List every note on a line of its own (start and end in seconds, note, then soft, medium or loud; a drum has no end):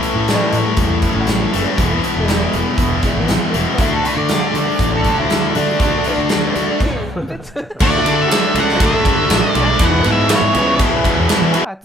0.00 0.26 A2 medium
0.00 0.27 E3 medium
0.00 1.52 A3 medium
0.00 0.27 A3 medium
0.00 0.27 C#4 medium
0.00 0.29 E4 medium
0.00 closed hi-hat soft
0.15 0.34 A2 medium
0.27 0.77 A2 medium
0.27 1.27 E3 medium
0.27 0.53 A3 medium
0.27 0.52 C#4 loud
0.27 0.53 E4 medium
0.27 snare medium
0.27 closed hi-hat medium
0.52 0.62 A2 medium
0.52 1.04 A3 medium
0.52 1.02 C#4 medium
0.52 1.01 E4 medium
0.52 closed hi-hat medium
0.77 1.06 E2 medium
0.77 kick medium
0.77 closed hi-hat medium
1.02 1.27 A3 medium
1.02 1.28 C#4 medium
1.02 1.28 E4 medium
1.02 kick medium
1.02 closed hi-hat medium
1.15 1.44 A1 medium
1.27 1.75 E3 medium
1.27 1.77 A3 medium
1.27 1.77 C#4 medium
1.27 1.77 E4 medium
1.27 snare medium
1.27 closed hi-hat medium
1.53 1.63 F#1 medium
1.53 1.78 A2 medium
1.53 1.77 E3 medium
1.53 1.77 A3 medium
1.53 closed hi-hat medium
1.77 1.98 E1 medium
1.77 3.52 E2 medium
1.77 3.53 B2 medium
1.77 2.27 E3 medium
1.77 2.04 G#3 medium
1.77 2.03 B3 medium
1.77 2.03 E4 medium
1.77 kick medium
1.77 closed hi-hat medium
2.04 2.28 G#3 soft
2.04 2.28 B3 medium
2.04 2.29 E4 medium
2.04 closed hi-hat medium
2.16 2.45 E1 medium
2.28 2.79 E3 medium
2.28 2.54 G#3 medium
2.28 2.53 B3 medium
2.28 2.52 E4 medium
2.28 snare loud
2.28 closed hi-hat medium
2.53 2.63 E1 medium
2.53 3.04 G#3 medium
2.53 3.04 B3 medium
2.53 3.03 E4 medium
2.53 closed hi-hat medium
2.78 2.98 E1 medium
2.78 kick medium
2.78 closed hi-hat medium
3.02 3.29 G#3 medium
3.02 3.29 B3 medium
3.02 3.30 E4 medium
3.02 kick medium
3.02 closed hi-hat medium
3.16 3.35 G#1 medium
3.28 3.78 E3 medium
3.28 3.78 G#3 medium
3.28 3.78 B3 medium
3.28 3.78 E4 medium
3.28 snare loud
3.28 closed hi-hat medium
3.54 3.64 E1 medium
3.54 3.79 E2 medium
3.54 3.78 B2 medium
3.54 3.78 E3 medium
3.54 closed hi-hat medium
3.78 3.98 D2 medium
3.78 4.28 D3 medium
3.78 4.06 A3 medium
3.78 4.05 D4 medium
3.78 3.92 E4 medium
3.78 4.04 F#4 medium
3.78 kick loud
3.78 closed hi-hat medium
3.94 4.05 A4 medium
4.04 4.30 A3 medium
4.04 4.30 D4 medium
4.04 4.31 F#4 medium
4.04 4.18 B4 medium
4.04 closed hi-hat medium
4.17 4.36 D3 medium
4.17 4.90 D5 medium
4.29 5.30 D3 medium
4.29 4.57 A3 medium
4.29 4.56 D4 medium
4.29 4.55 F#4 medium
4.29 snare loud
4.29 closed hi-hat medium
4.54 4.64 D3 medium
4.54 5.05 D4 medium
4.54 5.05 F#4 medium
4.54 closed hi-hat medium
4.58 5.06 A3 medium
4.79 5.08 A1 medium
4.79 kick medium
4.79 closed hi-hat medium
4.95 5.18 A4 medium
5.04 5.30 A3 soft
5.04 5.31 D4 medium
5.04 5.31 F#4 medium
5.04 kick medium
5.04 closed hi-hat medium
5.18 5.47 D2 medium
5.18 5.54 E4 medium
5.30 5.79 D3 medium
5.30 5.80 A3 medium
5.30 5.81 D4 medium
5.30 5.82 F#4 medium
5.30 snare medium
5.30 closed hi-hat medium
5.55 5.65 D3 medium
5.55 5.78 D3 medium
5.55 5.79 A3 medium
5.55 5.79 D4 medium
5.55 7.02 D4 medium
5.55 closed hi-hat medium
5.79 5.99 D2 medium
5.79 6.29 D3 medium
5.79 6.06 A3 medium
5.79 6.05 D4 medium
5.79 6.04 F#4 medium
5.79 kick loud
5.79 closed hi-hat medium
6.04 6.29 A3 soft
6.04 6.30 D4 medium
6.04 6.31 F#4 medium
6.04 closed hi-hat medium
6.18 6.47 D2 medium
6.29 6.79 D3 medium
6.29 6.56 A3 medium
6.29 6.54 D4 medium
6.29 6.54 F#4 loud
6.29 snare loud
6.29 closed hi-hat medium
6.55 6.65 D2 medium
6.55 6.80 A3 soft
6.55 6.79 D4 medium
6.55 6.78 F#4 medium
6.55 closed hi-hat medium
6.80 kick medium
6.80 crash medium
7.79 7.90 D2 medium
7.79 8.05 D3 medium
7.79 8.04 D3 medium
7.79 8.05 F#3 medium
7.79 8.05 A3 medium
7.79 8.06 A3 medium
7.79 8.03 D4 medium
7.79 8.06 D4 loud
7.79 9.78 E4 medium
7.79 8.03 E4 medium
7.79 9.78 F#4 medium
7.79 9.78 D5 medium
7.79 8.20 D5 medium
7.79 kick loud
7.79 crash loud
8.04 8.24 D3 medium
8.04 8.28 D3 medium
8.04 8.29 A3 medium
8.04 8.30 D4 medium
8.04 8.29 E4 medium
8.04 ride medium
8.22 8.58 E5 medium
8.29 8.53 D3 medium
8.29 8.55 F#3 medium
8.29 8.53 A3 medium
8.29 8.55 A3 medium
8.29 8.54 D4 loud
8.29 8.54 D4 medium
8.29 8.52 E4 medium
8.29 snare loud
8.29 ride medium
8.54 8.74 C#2 medium
8.54 8.79 D3 medium
8.54 8.80 A3 medium
8.54 8.80 A3 soft
8.54 8.80 D4 loud
8.54 8.80 D4 soft
8.54 8.79 E4 medium
8.54 ride medium
8.60 8.83 F#5 medium
8.69 snare soft
8.80 8.90 D2 medium
8.80 9.04 D3 medium
8.80 9.05 D3 medium
8.80 9.05 F#3 medium
8.80 9.04 A3 medium
8.80 9.06 A3 medium
8.80 9.05 D4 medium
8.80 9.06 D4 medium
8.80 9.05 E4 medium
8.80 kick loud
8.80 ride medium
8.86 9.34 E5 loud
9.05 9.15 C#2 medium
9.05 9.29 D3 medium
9.05 9.30 A3 loud
9.05 9.30 D4 medium
9.05 9.31 D4 medium
9.05 9.31 E4 medium
9.05 kick medium
9.05 ride medium
9.09 9.32 A3 soft
9.17 9.27 D2 medium
9.30 9.40 A1 medium
9.30 9.53 D3 medium
9.30 9.56 F#3 medium
9.30 9.53 A3 medium
9.30 9.56 A3 medium
9.30 9.53 D4 medium
9.30 snare loud
9.30 ride medium
9.34 9.57 D4 medium
9.34 9.57 E4 medium
9.34 9.85 D5 medium
9.54 9.74 B1 medium
9.54 9.78 D3 medium
9.54 9.78 A3 medium
9.54 9.78 D4 medium
9.54 ride medium
9.58 9.83 A3 soft
9.58 9.82 D4 medium
9.58 9.82 E4 medium
9.78 10.04 E2 medium
9.78 9.99 E2 medium
9.78 10.06 E2 medium
9.78 10.04 B2 medium
9.78 10.05 E3 medium
9.78 11.65 E4 medium
9.78 11.65 G#4 medium
9.78 11.65 B4 medium
9.78 kick loud
9.78 ride medium
9.83 10.06 B2 medium
9.83 10.06 E3 medium
9.83 10.07 G#3 medium
9.83 10.07 B3 medium
9.83 10.05 E4 medium
9.83 10.08 F#5 loud
10.04 10.29 E2 medium
10.04 10.34 G#2 medium
10.04 10.28 B2 medium
10.04 10.30 E3 loud
10.04 10.30 G#3 soft
10.04 10.29 B3 soft
10.04 10.31 E4 medium
10.04 ride medium
10.09 10.28 E3 soft
10.09 10.34 E5 medium
10.29 10.54 E2 medium
10.29 10.54 B2 medium
10.29 10.54 E3 medium
10.29 10.55 E3 medium
10.29 10.55 G#3 medium
10.29 10.55 B3 medium
10.29 10.55 E4 medium
10.29 snare loud
10.29 ride loud
10.34 10.79 C#5 medium
10.41 10.51 G#2 medium
10.55 10.74 C#2 medium
10.55 10.78 E2 loud
10.55 10.78 B2 loud
10.55 10.79 E3 loud
10.55 10.79 E3 soft
10.55 10.79 G#3 medium
10.55 10.79 B3 medium
10.55 10.79 E4 medium
10.55 ride medium
10.79 11.04 E2 medium
10.79 11.05 E2 medium
10.79 11.03 B2 medium
10.79 11.05 B2 medium
10.79 11.04 E3 medium
10.79 11.05 E3 medium
10.79 11.05 G#3 medium
10.79 11.05 B3 medium
10.79 11.05 E4 medium
10.79 kick loud
10.79 ride loud
11.04 11.28 E2 loud
11.04 11.28 B2 loud
11.04 11.28 E3 loud
11.04 11.29 G#3 soft
11.04 11.31 B3 medium
11.04 11.30 E4 medium
11.04 kick medium
11.04 ride medium
11.08 11.29 E3 soft
11.17 11.27 E2 medium
11.28 11.53 E2 medium
11.28 11.52 B2 medium
11.28 11.53 E3 medium
11.28 11.54 E3 medium
11.28 11.54 G#3 medium
11.28 11.53 B3 medium
11.28 snare medium
11.28 ride medium
11.32 11.52 E4 medium
11.42 11.51 E3 medium
11.53 11.65 E2 medium
11.53 11.65 B2 medium
11.53 11.65 E3 medium
11.53 11.65 G#3 medium
11.53 11.65 B3 medium
11.53 11.65 E4 medium
11.53 ride medium